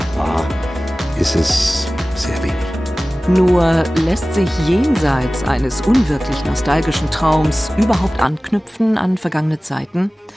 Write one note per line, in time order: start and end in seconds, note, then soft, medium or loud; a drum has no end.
0.00 0.20 G#3 medium
0.00 0.20 B3 medium
0.00 0.20 C#4 medium
0.00 1.48 E4 medium
0.00 0.20 E4 loud
0.00 1.48 C#5 medium
0.00 1.47 B5 medium
0.00 muted clean electric guitar stroke soft
0.00 kick loud
0.00 snare loud
0.00 clap loud
0.00 tambourine medium
0.00 shaker medium
0.13 0.23 C#2 loud
0.13 closed hi-hat medium
0.13 shaker medium
0.25 0.66 C#2 loud
0.25 0.45 G#3 medium
0.25 0.45 B3 medium
0.25 0.36 B3 medium
0.25 0.45 C#4 medium
0.25 0.45 E4 loud
0.25 shaker medium
0.38 0.48 C#4 medium
0.38 closed hi-hat medium
0.38 shaker medium
0.50 0.70 G#3 loud
0.50 0.70 B3 loud
0.50 0.70 C#4 loud
0.50 0.70 E4 loud
0.50 muted clean electric guitar stroke soft
0.50 kick loud
0.50 shaker medium
0.63 0.73 B3 medium
0.63 closed hi-hat soft
0.63 shaker soft
0.75 0.96 C#2 loud
0.75 0.94 G#3 medium
0.75 0.94 B3 medium
0.75 0.85 B3 medium
0.75 0.95 C#4 medium
0.75 0.95 E4 medium
0.75 shaker soft
0.88 closed hi-hat medium
0.88 shaker medium
1.00 1.20 C#3 loud
1.00 1.19 G#3 medium
1.00 1.19 C#4 medium
1.00 1.10 C#4 medium
1.00 1.19 D#4 loud
1.00 kick loud
1.00 snare medium
1.00 clap loud
1.00 tambourine medium
1.00 shaker medium
1.12 closed hi-hat soft
1.12 shaker soft
1.25 1.66 C#2 loud
1.25 1.44 G#3 medium
1.25 1.44 B3 medium
1.25 1.44 C#4 medium
1.25 1.44 E4 loud
1.25 muted clean electric guitar stroke soft
1.25 shaker medium
1.37 1.47 B3 medium
1.37 closed hi-hat medium
1.37 shaker medium
1.49 1.69 F#3 loud
1.49 1.69 A#3 loud
1.49 1.69 C#4 loud
1.49 1.69 E4 loud
1.49 1.60 F#4 medium
1.49 5.18 F#4 medium
1.49 3.46 E5 medium
1.49 5.18 A#5 medium
1.49 kick loud
1.49 shaker medium
1.62 closed hi-hat soft
1.62 shaker soft
1.74 2.05 C#2 loud
1.74 1.94 F#3 medium
1.74 1.94 A#3 medium
1.74 1.94 C#4 medium
1.74 1.94 E4 medium
1.74 muted clean electric guitar stroke soft
1.74 shaker medium
1.87 1.97 A#3 medium
1.87 closed hi-hat medium
1.87 shaker medium
1.99 2.18 F#3 medium
1.99 2.18 A#3 medium
1.99 2.19 C#4 medium
1.99 2.19 E4 loud
1.99 muted clean electric guitar stroke soft
1.99 kick loud
1.99 snare loud
1.99 clap loud
1.99 tambourine medium
1.99 shaker medium
2.11 2.22 C#2 loud
2.11 closed hi-hat medium
2.11 shaker medium
2.24 2.65 C#2 loud
2.24 2.43 F#3 medium
2.24 2.43 A#3 medium
2.24 2.34 A#3 medium
2.24 2.43 C#4 medium
2.24 2.43 E4 loud
2.24 shaker medium
2.36 2.46 C#4 medium
2.36 closed hi-hat medium
2.36 shaker medium
2.49 2.68 F#3 loud
2.49 2.68 A#3 loud
2.49 2.68 C#4 loud
2.49 2.68 E4 loud
2.49 muted clean electric guitar stroke soft
2.49 kick loud
2.49 shaker medium
2.61 2.71 A#3 medium
2.61 closed hi-hat soft
2.61 shaker soft
2.73 2.94 C#2 loud
2.73 2.93 F#3 medium
2.73 2.84 A#3 medium
2.73 2.93 A#3 medium
2.73 2.93 C#4 medium
2.73 2.93 D#4 medium
2.73 shaker soft
2.86 closed hi-hat medium
2.86 shaker medium
2.98 3.19 C#3 loud
2.98 3.18 F#3 medium
2.98 3.18 A#3 medium
2.98 3.08 C#4 medium
2.98 3.18 C#4 medium
2.98 3.18 D#4 loud
2.98 kick loud
2.98 snare medium
2.98 clap loud
2.98 tambourine medium
2.98 shaker medium
3.11 closed hi-hat soft
3.11 shaker soft
3.23 3.64 C#2 loud
3.23 3.42 F#3 medium
3.23 3.42 A#3 medium
3.23 3.43 C#4 medium
3.23 3.43 D#4 loud
3.23 muted clean electric guitar stroke soft
3.23 shaker medium
3.35 3.45 A#3 medium
3.35 closed hi-hat medium
3.35 shaker medium
3.48 3.67 F#3 loud
3.48 3.67 A#3 loud
3.48 3.58 D#4 medium
3.48 3.67 D#4 loud
3.48 3.67 F#4 loud
3.48 5.20 D#5 medium
3.48 kick loud
3.48 shaker medium
3.61 closed hi-hat soft
3.61 shaker soft
3.72 4.03 D#2 loud
3.72 3.92 F#3 medium
3.72 3.92 A#3 medium
3.72 3.92 D#4 medium
3.72 3.92 F#4 medium
3.72 muted clean electric guitar stroke soft
3.72 shaker medium
3.85 3.95 A#3 medium
3.85 closed hi-hat medium
3.85 shaker medium
3.97 4.17 F#3 medium
3.97 4.17 A#3 medium
3.97 4.17 D#4 medium
3.97 4.17 G#4 medium
3.97 muted clean electric guitar stroke soft
3.97 kick loud
3.97 snare loud
3.97 clap loud
3.97 tambourine medium
3.97 shaker medium
4.10 4.20 D#2 loud
4.10 closed hi-hat medium
4.10 shaker medium
4.22 4.63 D#2 loud
4.22 4.41 F#3 medium
4.22 4.32 A#3 medium
4.22 4.42 A#3 medium
4.22 4.42 D#4 medium
4.22 4.42 F#4 loud
4.22 shaker medium
4.34 4.45 C#4 medium
4.34 closed hi-hat medium
4.34 shaker medium
4.47 4.66 F#3 loud
4.47 4.66 A#3 loud
4.47 4.66 D#4 loud
4.47 4.66 F#4 loud
4.47 muted clean electric guitar stroke soft
4.47 kick loud
4.47 shaker medium
4.59 4.69 A#3 medium
4.59 closed hi-hat soft
4.59 shaker soft
4.71 4.92 D#2 medium
4.71 4.91 F#3 medium
4.71 4.82 A#3 medium
4.71 4.91 A#3 medium
4.71 4.91 D#4 medium
4.71 4.91 F#4 medium
4.71 shaker soft
4.84 closed hi-hat medium
4.84 shaker medium
4.96 5.17 D#3 loud
4.96 5.16 F#3 medium
4.96 5.16 A#3 medium
4.96 5.07 C#4 medium
4.96 5.16 D#4 medium
4.96 5.16 F#4 loud
4.96 kick loud
4.96 snare medium
4.96 clap loud
4.96 tambourine medium
4.96 shaker medium
5.09 closed hi-hat soft
5.09 shaker soft
5.21 5.62 G#1 loud
5.21 5.61 G#3 loud
5.21 5.61 B3 medium
5.21 5.61 D#4 medium
5.21 5.61 F#4 loud
5.21 7.42 G#4 medium
5.21 7.42 F#5 medium
5.21 8.25 B5 loud
5.21 muted clean electric guitar stroke soft
5.21 shaker medium
5.34 5.44 B3 medium
5.34 closed hi-hat medium
5.34 shaker medium
5.46 5.56 G#3 medium
5.46 kick loud
5.46 shaker medium
5.59 closed hi-hat soft
5.59 shaker soft
5.70 6.02 G#1 medium
5.70 5.90 G#3 medium
5.70 5.90 B3 medium
5.70 5.90 D#4 medium
5.70 5.90 G#4 medium
5.70 muted clean electric guitar stroke soft
5.70 shaker medium
5.83 5.93 B3 medium
5.83 closed hi-hat medium
5.83 shaker medium
5.95 6.15 G#3 medium
5.95 6.15 B3 medium
5.95 6.15 D#4 medium
5.95 6.15 G#4 loud
5.95 muted clean electric guitar stroke soft
5.95 kick loud
5.95 snare loud
5.95 clap loud
5.95 tambourine medium
5.95 shaker medium
6.08 6.18 G#1 loud
6.08 closed hi-hat medium
6.08 shaker medium
6.20 6.61 G#1 loud
6.20 6.40 G#3 medium
6.20 6.40 B3 medium
6.20 6.31 B3 medium
6.20 6.40 D#4 medium
6.20 6.40 G#4 loud
6.20 shaker medium
6.33 6.43 C#4 medium
6.33 clap medium
6.33 closed hi-hat medium
6.33 shaker medium
6.45 6.65 G#3 loud
6.45 6.65 B3 loud
6.45 6.65 D#4 loud
6.45 6.65 F#4 loud
6.45 muted clean electric guitar stroke soft
6.45 kick loud
6.45 shaker medium
6.58 6.68 B3 medium
6.58 closed hi-hat soft
6.58 shaker soft
6.70 6.91 G#1 loud
6.70 6.89 G#3 medium
6.70 6.80 B3 medium
6.70 6.90 B3 medium
6.70 6.90 D#4 medium
6.70 6.90 F#4 medium
6.70 shaker soft
6.82 closed hi-hat medium
6.82 shaker medium
6.95 7.15 G#2 loud
6.95 7.14 G#3 medium
6.95 7.14 B3 medium
6.95 7.05 C#4 medium
6.95 7.14 D#4 medium
6.95 7.14 G#4 loud
6.95 kick loud
6.95 snare loud
6.95 clap loud
6.95 tambourine medium
6.95 shaker medium
7.07 closed hi-hat soft
7.07 shaker soft
7.19 7.61 G#1 loud
7.19 7.39 G#3 medium
7.19 7.39 B3 medium
7.19 7.39 D#4 medium
7.19 7.39 G#4 loud
7.19 muted clean electric guitar stroke soft
7.19 shaker soft
7.32 7.42 B3 medium
7.32 closed hi-hat medium
7.32 shaker medium
7.44 7.64 G#3 loud
7.44 7.64 B3 loud
7.44 7.55 C#4 medium
7.44 7.64 C#4 loud
7.44 8.25 E4 medium
7.44 7.64 E4 loud
7.44 8.25 C#5 medium
7.44 kick loud
7.44 shaker medium
7.57 closed hi-hat soft
7.57 shaker soft
7.69 8.00 C#2 medium
7.69 7.89 G#3 medium
7.69 7.89 B3 medium
7.69 7.89 C#4 medium
7.69 7.89 E4 medium
7.69 muted clean electric guitar stroke soft
7.69 shaker medium
7.82 7.92 B3 medium
7.82 closed hi-hat medium
7.82 shaker medium
7.94 8.13 G#3 medium
7.94 8.13 B3 medium
7.94 8.14 C#4 medium
7.94 8.14 E4 loud
7.94 kick loud
7.94 snare loud
7.94 clap loud
7.94 tambourine medium
7.94 shaker medium
8.06 8.17 C#2 loud
8.06 closed hi-hat medium
8.06 shaker medium
8.19 8.25 C#2 loud
8.19 8.25 G#3 medium
8.19 8.25 B3 medium
8.19 8.25 C#4 medium
8.19 8.25 F#4 loud
8.19 shaker medium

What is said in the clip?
war, ist es sehr wenig. Nur lässt sich jenseits eines unwirklich nostalgischen Traums überhaupt anknüpfen an vergangene Zeiten?